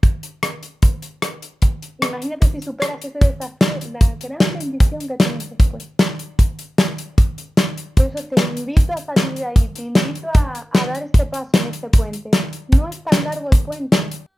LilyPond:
\new DrumStaff \with { instrumentName = "Drums" } \drummode { \time 4/4 \tempo 4 = 151 <hh bd>8 hh8 <hh ss>8 hh8 <hh bd>8 hh8 <hh ss>8 hh8 | <hh bd>8 hh8 <hh ss>8 hh8 <hh bd>8 hh8 <hh ss>8 hh8 | <hh bd>8 hh8 <hh sn>8 hh8 <hh bd>8 hh8 <hh sn>8 hh8 | <hh bd>8 hh8 <hh sn>8 hh8 <hh bd>8 hh8 <hh sn>8 hh8 |
<hh bd>8 hh8 <hh sn>8 hh8 <hh bd>8 hh8 <hh sn>8 hh8 | <hh bd>8 hh8 <hh sn>8 hh8 <hh bd>8 hh8 <hh sn>8 hh8 | <hh bd>8 hh8 <hh sn>8 hh8 <hh bd>8 hh8 <hh sn>8 hh8 | <hh bd>8 hh8 <hh sn>8 hh8 <hh bd>8 hh8 <hh sn>8 hh8 |
<hh bd>8 hh8 <hh sn>8 hh8 <hh bd>8 hh8 <hh sn>8 hh8 | }